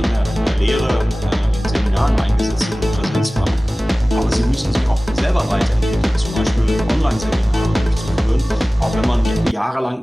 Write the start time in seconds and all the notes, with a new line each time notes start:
Already playing: A2 E3
0.04 A2, kick, snare, closed hi-hat
0.15 A1, closed hi-hat
0.25 A1 A2, open hi-hat
0.36 A1 A3, closed hi-hat
0.47 C3, kick, snare, closed hi-hat
0.58 A1 A2, closed hi-hat
0.68 A3 E4 A4, open hi-hat
0.79 A1, closed hi-hat
0.89 A3 E4 A4, kick, cross-stick, snare, closed hi-hat
1.00 A1, cross-stick, closed hi-hat
1.11 A1, open hi-hat
1.22 A1 G2, closed hi-hat
1.32 A3, kick, cross-stick, snare, closed hi-hat
1.43 A1 A2, closed hi-hat
1.54 open hi-hat
1.65 A1 A3, cross-stick, closed hi-hat
1.75 A2, kick, snare, closed hi-hat
1.86 A1, cross-stick, closed hi-hat
1.97 A1 A2, kick, open hi-hat
2.08 A1 A3, closed hi-hat
2.18 C3, kick, snare, closed hi-hat
2.29 A1 A2, closed hi-hat
2.39 A3 E4 A4, open hi-hat
2.50 A1, closed hi-hat
2.61 cross-stick, snare, closed hi-hat
2.72 A1, cross-stick, closed hi-hat
2.82 A1 A3 E4 A4, open hi-hat
2.93 A1 G2, closed hi-hat
3.04 A3, cross-stick, snare, closed hi-hat, high tom
3.15 A2 A3 E4 A4, closed hi-hat, high tom
3.25 open hi-hat
3.36 A1 A3, cross-stick, closed hi-hat, mid tom
3.46 A2 E3, kick, snare, closed hi-hat, ride
3.57 A1, closed hi-hat
3.68 A1 A2, open hi-hat
3.79 A1 A3, closed hi-hat
3.89 C3, kick, snare, closed hi-hat, ride
4.00 A1 A2, closed hi-hat
4.11 A3 E4 A4, open hi-hat
4.22 A1, closed hi-hat
4.32 A3 E4 A4, kick, cross-stick, snare, closed hi-hat, ride
4.43 A1, cross-stick, closed hi-hat
4.54 A1, open hi-hat
4.65 A1 G2, closed hi-hat
4.75 A3, kick, cross-stick, snare, closed hi-hat, ride
4.86 A1 A2, closed hi-hat
4.97 open hi-hat
5.08 A1 A3, cross-stick, closed hi-hat
5.18 A2, kick, snare, closed hi-hat, ride
5.29 A1, closed hi-hat
5.39 A1 A2, open hi-hat
5.50 A1 A3, closed hi-hat
5.61 C3, kick, snare, closed hi-hat, ride
5.72 A1 A2, closed hi-hat
5.82 A3 E4 A4, open hi-hat
5.93 A1, closed hi-hat
6.04 kick, cross-stick, snare, closed hi-hat, ride
6.15 A1, cross-stick, closed hi-hat
6.25 A1, open hi-hat
6.36 A1 G2 A3 E4 A4, closed hi-hat
6.47 A3, kick, cross-stick, snare, closed hi-hat, ride
6.58 A1 A2, closed hi-hat
6.68 A3 E4 A4, open hi-hat
6.79 A1 A3, cross-stick, closed hi-hat
6.89 A2, kick, snare, closed hi-hat, ride
7.00 A1, closed hi-hat
7.11 A1 A2, open hi-hat
7.22 A1 A3, closed hi-hat
7.32 C3, kick, snare, closed hi-hat, ride
7.43 A1 A2, closed hi-hat
7.54 A3 E4 A4, open hi-hat
7.65 A1, closed hi-hat
7.75 A3 E4 A4, kick, cross-stick, snare, closed hi-hat, ride
7.86 A1, cross-stick, closed hi-hat
7.97 A1, open hi-hat
8.07 A1 G2, closed hi-hat
8.18 A3, kick, cross-stick, snare, closed hi-hat, ride
8.29 A1 A2, closed hi-hat
8.39 open hi-hat
8.50 A1 A3, cross-stick, closed hi-hat
8.61 A2, kick, snare, closed hi-hat, ride
8.72 A1, closed hi-hat
8.82 A1 A2, open hi-hat
8.93 A1 A3, closed hi-hat
9.04 C3, kick, snare, closed hi-hat, ride
9.15 A1 A2, closed hi-hat
9.25 A3 E4 A4, open hi-hat
9.36 A1, closed hi-hat
9.47 kick, cross-stick, snare, closed hi-hat, ride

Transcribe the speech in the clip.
in der, in der Lehre, äh, in Seminaren eingesetzt sind und Präsenz machen. Aber sie müssen sich auch selber weiterentwickeln, zum Beispiel Online-Seminare durchzuführen, auch wenn man jahrelang